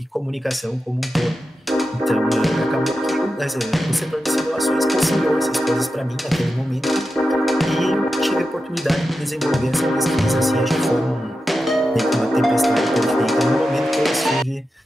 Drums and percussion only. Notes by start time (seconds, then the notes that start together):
0.51 closed hi-hat
1.03 closed hi-hat
1.15 snare, closed hi-hat
1.67 closed hi-hat
1.80 closed hi-hat
2.32 closed hi-hat
2.44 snare, closed hi-hat
2.86 closed hi-hat
3.09 closed hi-hat
3.61 closed hi-hat
3.73 snare, closed hi-hat
3.93 snare
4.25 closed hi-hat
4.38 closed hi-hat
4.90 closed hi-hat
4.92 closed hi-hat
4.99 closed hi-hat
5.03 snare, closed hi-hat
5.09 closed hi-hat
5.13 closed hi-hat
5.54 closed hi-hat
5.67 closed hi-hat
6.19 closed hi-hat
6.31 snare, closed hi-hat
6.84 closed hi-hat
6.87 closed hi-hat
6.90 closed hi-hat
6.93 closed hi-hat
6.96 closed hi-hat
7.01 closed hi-hat
7.05 closed hi-hat
7.11 closed hi-hat
7.48 closed hi-hat
7.61 snare, closed hi-hat
8.13 closed hi-hat
8.25 closed hi-hat
8.77 closed hi-hat
8.90 snare, closed hi-hat
9.09 snare
9.41 closed hi-hat
9.54 closed hi-hat, high tom
9.74 snare
10.06 snare, closed hi-hat
10.19 snare, closed hi-hat, mid tom
10.71 snare, closed hi-hat
10.83 closed hi-hat
11.47 snare, closed hi-hat
11.67 snare
11.99 closed hi-hat
12.12 closed hi-hat
12.64 closed hi-hat
12.77 snare, closed hi-hat
12.87 closed hi-hat
12.96 closed hi-hat
13.02 closed hi-hat
13.28 closed hi-hat
13.41 closed hi-hat
13.93 closed hi-hat
14.06 snare, closed hi-hat
14.25 snare